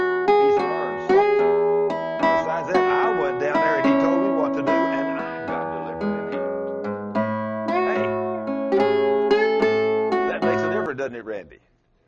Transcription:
0.00 0.56 E2 medium
0.00 0.27 F#4 loud
0.28 0.57 G#4 medium
0.57 1.38 E2 medium
0.57 1.09 F#4 medium
1.09 1.89 G#4 medium
1.39 2.19 E2 medium
1.90 2.20 E4 medium
2.19 3.02 E2 medium
2.19 2.39 E4 medium
2.74 3.54 F#4 loud
3.03 3.83 E2 medium
3.55 4.66 E4 medium
3.84 4.66 E2 medium
3.84 5.17 C#4 medium
4.67 5.46 E2 medium
4.67 6.31 E4 medium
5.19 7.13 B3 soft
5.48 6.30 E2 medium
6.01 7.10 G#3 soft
6.32 6.83 F#2 medium
6.84 7.14 G#2 medium
7.15 7.95 A2 medium
7.15 7.68 E4 soft
7.68 8.40 F#4 medium
7.95 8.76 A2 medium
8.40 8.72 E4 medium
8.47 10.38 C#4 soft
8.72 8.77 G4 medium
8.76 9.58 A2 medium
8.76 9.30 G#4 loud
9.31 9.60 A4 loud
9.59 10.41 A2 medium
9.59 10.11 A4 loud
10.12 10.28 F#4 medium
10.42 10.86 A2 medium
10.42 10.86 F#4 medium

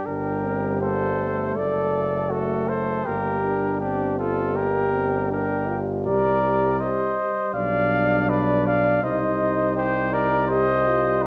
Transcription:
0.06 1.52 G1 soft
0.06 1.58 G3 soft
0.06 0.46 D4 soft
0.06 0.81 G4 medium
0.06 0.81 A#4 medium
0.44 0.83 C4 soft
0.81 1.19 A#3 soft
0.81 1.55 A4 medium
0.81 1.58 C5 medium
1.20 3.03 A3 soft
1.56 3.03 F#1 soft
1.56 3.05 A3 soft
1.56 2.31 A4 soft
1.56 2.33 D5 medium
2.30 2.69 F#4 soft
2.30 2.71 A4 medium
2.68 3.06 A4 medium
2.68 3.08 C5 medium
3.05 6.08 G1 soft
3.05 8.71 G3 soft
3.05 3.43 A#3 soft
3.05 3.80 G4 soft
3.05 3.80 A#4 medium
3.44 3.81 D4 soft
3.81 4.57 C4 soft
3.81 4.18 D4 soft
3.81 4.18 G4 medium
4.19 4.57 F4 medium
4.19 4.58 A4 medium
4.55 4.95 A#3 soft
4.55 5.31 G4 medium
4.55 5.31 A#4 medium
4.94 5.32 C4 soft
5.31 5.70 D4 soft
5.31 5.79 G4 medium
5.31 5.79 A#4 medium
5.69 6.09 F4 medium
6.06 7.27 C2 soft
6.06 7.27 G4 soft
6.06 6.76 A#4 medium
6.06 6.82 D5 medium
6.79 7.52 C5 medium
6.79 7.54 D#5 medium
7.54 8.99 B1 medium
7.54 8.99 D4 medium
7.54 8.31 D5 medium
7.54 8.31 F5 medium
8.29 8.68 B4 medium
8.29 8.66 D5 medium
8.66 9.02 D5 medium
8.66 9.05 F5 medium
9.03 11.26 C2 medium
9.03 11.26 G3 medium
9.03 10.48 D#4 medium
9.03 9.75 C5 medium
9.03 9.76 D#5 medium
9.76 10.12 G4 medium
9.76 10.15 C5 medium
10.13 10.48 A#4 medium
10.13 10.50 D5 medium
10.48 10.86 G4 medium
10.48 11.25 C5 medium
10.48 11.22 D#5 medium
10.88 11.26 F4 medium
11.23 11.26 D#4 medium

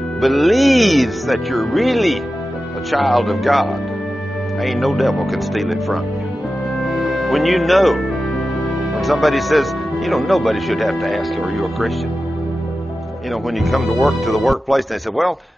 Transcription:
0.00 1.18 E2 soft
0.00 2.94 E2 soft
0.00 0.29 B3 soft
0.00 1.44 B3 soft
0.00 0.25 E4 soft
0.00 1.21 F#4 soft
0.00 0.80 B4 medium
0.12 0.47 G4 soft
0.33 0.77 A3 soft
0.33 0.69 B4 soft
0.57 0.92 E5 soft
0.77 1.20 G3 soft
0.77 1.24 A4 soft
0.77 1.14 B4 soft
1.01 1.35 E4 soft
1.21 1.57 B2 soft
1.21 2.98 E3 soft
1.21 2.98 B3 soft
1.21 2.55 G4 medium
1.21 1.63 B4 soft
1.44 1.79 B3 soft
1.66 2.10 D4 soft
1.66 2.01 E4 soft
1.89 2.24 G4 soft
2.10 2.54 E4 soft
2.10 2.46 B4 soft
2.33 2.68 E5 soft
2.53 2.98 F#4 soft
2.53 2.97 B4 soft
2.53 2.90 B4 soft
2.77 2.99 E4 soft
2.98 6.41 G2 soft
2.98 4.69 G2 soft
2.98 3.86 A3 soft
2.98 3.85 E4 soft
2.98 3.44 C5 medium
3.22 3.57 A3 soft
3.42 3.79 D4 soft
3.42 5.99 D5 medium
3.67 4.01 G4 soft
3.85 4.27 G3 soft
3.85 4.73 D4 soft
3.85 4.22 A4 soft
4.11 4.44 D5 soft
4.29 5.54 G3 soft
4.33 4.65 A4 soft
4.55 4.87 D4 soft
4.71 5.55 B3 soft
4.71 5.15 B3 soft
4.76 5.08 D3 soft
4.97 5.29 A3 soft
5.14 5.57 A3 soft
5.14 5.49 D4 soft
5.37 5.70 G4 soft
5.56 6.41 A3 soft
5.56 5.99 D4 soft
5.56 5.92 A4 soft
5.80 6.13 D5 soft
6.00 6.42 B3 medium
6.00 6.34 A4 soft
6.22 6.42 D4 soft
6.41 9.87 C2 soft
6.41 8.08 C2 soft
6.41 8.07 E3 medium
6.41 8.07 G3 medium
6.41 6.83 C4 soft
6.41 7.69 C5 medium
6.64 6.97 C4 soft
6.83 7.24 E4 medium
6.83 7.18 E4 soft
7.06 7.39 G4 soft
7.25 7.68 C4 medium
7.25 7.60 C5 soft
7.46 7.80 E5 soft
7.68 8.11 D4 soft
7.68 8.12 A4 medium
7.68 8.02 C5 soft
7.90 8.24 E4 soft
8.10 8.46 G2 soft
8.10 9.87 E3 soft
8.10 9.87 G3 medium
8.10 9.91 E4 medium
8.10 9.02 G4 medium
8.33 8.68 C4 soft
8.54 8.90 E4 soft
8.77 9.13 G4 soft
8.99 9.91 F#4 medium
8.99 9.36 C5 soft
9.22 9.59 E5 soft
9.45 9.82 C5 soft
9.68 9.91 E4 soft
9.91 13.40 E2 soft
9.91 11.74 E2 soft
9.91 13.36 E3 soft
9.91 13.36 G3 soft
9.91 12.65 E4 medium
9.91 13.11 G4 soft
10.16 10.53 B3 soft
10.39 10.76 E4 soft
10.62 10.99 G4 soft
10.85 11.22 B4 soft
11.08 11.45 E5 soft
11.31 11.68 B4 soft
11.54 11.91 E4 soft
11.77 12.14 B2 soft
12.00 12.37 B3 soft
12.22 12.59 E4 soft
12.45 12.82 G4 soft
12.67 13.05 B4 soft
12.89 13.28 E5 soft
13.13 13.51 B4 soft
13.36 13.59 E4 soft
13.59 13.68 E1 medium
13.59 14.53 E2 soft
13.59 14.53 E2 medium
13.59 13.68 E2 medium
13.59 13.69 G3 soft
13.59 13.68 B3 soft
13.59 14.45 B4 medium
13.59 14.46 B5 medium
13.82 14.18 E4 soft
14.04 14.13 E1 soft
14.04 14.12 E2 soft
14.04 14.14 G3 soft
14.04 14.14 B3 soft
14.04 14.40 G4 soft
14.26 14.53 E4 soft
14.49 14.53 E1 medium
14.49 14.53 E2 medium
14.49 14.53 B3 soft
14.49 14.53 G4 medium
14.49 14.53 G5 medium

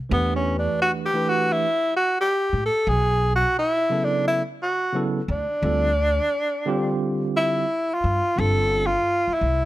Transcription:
0.09 0.66 E2 loud
0.09 1.08 E3 medium
0.09 1.08 A3 medium
0.09 0.33 B3 medium
0.09 1.09 D4 medium
0.09 1.09 G4 medium
0.09 1.10 B4 medium
0.36 0.56 C#4 medium
0.59 0.79 D4 medium
0.82 0.92 F#4 medium
1.05 1.30 G4 loud
1.13 1.64 E3 medium
1.13 1.65 A3 medium
1.13 1.65 D4 medium
1.13 1.66 G4 medium
1.13 1.66 B4 medium
1.29 1.54 F#4 medium
1.52 1.96 E4 loud
1.96 2.17 F#4 loud
2.21 2.62 G4 loud
2.53 2.69 A2 medium
2.65 2.90 A4 loud
2.87 3.42 B1 loud
2.87 3.34 G#4 loud
3.36 3.56 F#4 medium
3.58 4.06 E4 loud
3.90 4.41 C#3 medium
3.90 4.41 F#3 medium
3.90 4.41 B3 medium
3.90 4.42 E4 medium
3.90 4.42 A4 medium
4.04 4.26 D4 medium
4.28 4.42 E4 medium
4.63 5.01 F#4 medium
4.93 5.19 C#3 medium
4.93 5.20 F#3 medium
4.93 5.20 B3 medium
4.93 5.20 E4 medium
4.93 5.21 A4 medium
5.28 5.44 D2 medium
5.28 6.98 D4 loud
5.62 6.17 D2 loud
5.62 5.88 D3 medium
5.62 5.88 G3 medium
5.62 5.89 C4 medium
5.62 5.89 F4 medium
5.62 5.90 A4 medium
6.66 7.64 D3 medium
6.66 7.64 G3 medium
6.66 7.64 C4 medium
6.66 7.65 F4 medium
6.66 7.65 G4 loud
7.37 7.95 E4 loud
7.94 8.41 F4 loud
8.04 8.20 G2 medium
8.36 8.93 G1 loud
8.36 8.88 D3 medium
8.36 8.88 G3 medium
8.36 8.89 C4 medium
8.36 8.89 F4 medium
8.36 8.89 A4 medium
8.36 8.88 A4 loud
8.86 9.35 F4 loud
9.27 muted upright bass stroke medium
9.34 9.65 E4 medium
9.41 9.65 C2 medium

